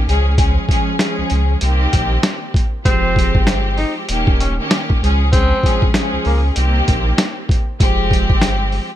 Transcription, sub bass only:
0.08 0.58 C#2 loud
1.19 1.23 C#2 soft
1.31 1.56 C#2 medium
1.62 1.87 C2 loud
1.94 2.18 A#1 loud
2.86 3.37 F1 loud
3.35 3.85 G1 medium
4.09 4.60 D#1 loud
5.02 5.53 C#2 loud
6.13 6.18 C#2 medium
6.26 6.51 C#2 medium
6.57 6.82 C2 loud
6.88 7.13 A#1 loud
7.80 8.31 F1 loud
8.30 8.80 G1 medium

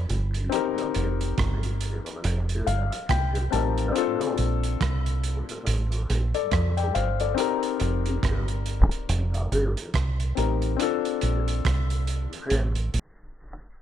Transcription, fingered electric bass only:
0.10 0.47 G1 medium
0.96 1.33 F1 medium
1.38 1.98 G1 medium
2.24 2.62 F1 medium
2.67 2.89 G1 medium
3.10 3.47 C2 medium
3.53 3.90 A1 medium
4.38 4.76 A#1 medium
4.81 5.41 C2 medium
5.67 6.04 A1 medium
6.10 6.32 A#1 medium
6.52 6.90 F2 medium
6.95 7.33 G1 medium
7.81 8.18 F1 medium
8.23 8.83 G1 medium
9.09 9.46 F1 loud
9.52 9.74 G1 medium
9.94 10.32 C2 medium
10.37 10.75 A1 loud
11.23 11.60 A#1 medium
11.65 12.25 C2 medium
12.51 12.89 A1 loud
12.94 13.00 A#1 medium

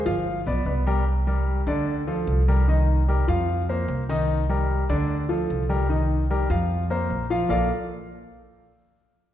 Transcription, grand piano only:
0.06 0.39 F3 medium
0.06 0.39 F4 medium
0.06 0.39 F5 medium
0.47 0.63 B3 medium
0.47 0.63 B4 medium
0.47 0.63 D5 medium
0.66 0.83 B3 medium
0.66 0.83 B4 medium
0.66 0.83 D5 medium
0.86 1.03 G3 medium
0.86 1.03 G4 medium
0.86 1.03 A#4 medium
1.27 1.60 G3 medium
1.27 1.60 G4 medium
1.27 1.60 A#4 medium
1.67 2.00 D3 medium
1.67 2.00 D4 medium
1.67 2.00 D5 medium
2.07 2.40 F3 medium
2.07 2.40 F4 medium
2.07 2.41 A4 medium
2.48 2.64 G3 medium
2.48 2.64 G4 medium
2.48 2.64 A#4 medium
2.68 3.01 D#3 medium
2.68 3.01 D#4 medium
2.68 3.01 D#5 medium
3.08 3.24 G3 medium
3.08 3.25 G4 medium
3.08 3.25 A#4 medium
3.28 3.61 F3 medium
3.28 3.61 F4 medium
3.28 3.61 F5 medium
3.69 4.02 A#3 medium
3.69 4.02 A#4 medium
3.69 4.02 C5 medium
4.09 4.42 D#3 medium
4.09 4.42 D#4 medium
4.09 4.42 D#5 medium
4.49 4.82 G3 medium
4.49 4.82 G4 medium
4.49 4.82 A#4 medium
4.89 5.22 D3 medium
4.89 5.22 D4 medium
4.89 5.22 D5 medium
5.29 5.62 F3 medium
5.29 5.62 F4 medium
5.29 5.62 A4 medium
5.69 5.86 G3 medium
5.69 5.86 G4 medium
5.69 5.86 A#4 medium
5.89 6.22 D#3 medium
5.89 6.22 D#4 medium
5.89 6.23 D#5 medium
6.30 6.46 G3 medium
6.30 6.47 G4 medium
6.30 6.47 A#4 medium
6.50 6.83 F3 medium
6.50 6.83 F4 medium
6.50 6.83 F5 medium
6.90 7.23 A#3 medium
6.90 7.23 A#4 medium
6.90 7.24 C5 medium
7.30 7.47 F3 medium
7.30 7.47 F4 medium
7.30 7.47 F5 medium
7.49 7.68 A#3 medium
7.49 7.69 F4 medium
7.49 7.69 A4 medium
7.49 7.69 A#4 medium
7.49 7.69 D5 medium
7.49 7.69 F5 medium

